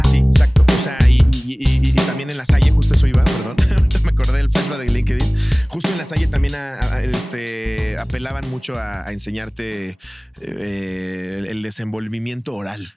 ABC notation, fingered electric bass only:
X:1
M:4/4
L:1/16
Q:"Swing 16ths" 1/4=93
K:Cphr
V:1 name="Fingered electric bass" clef=bass
C,,2 z4 B,,,2 z2 C,,2 z3 G,,, | A,,,3 G,,, z2 A,,,6 z2 G,,,2 | A,,,2 z4 G,,,2 z2 A,,,2 z3 =A,,, | B,,,3 A,,, z2 B,,,6 z2 _C,,2 |
C,,2 z4 B,,,2 z2 C,,2 z3 _C,, |]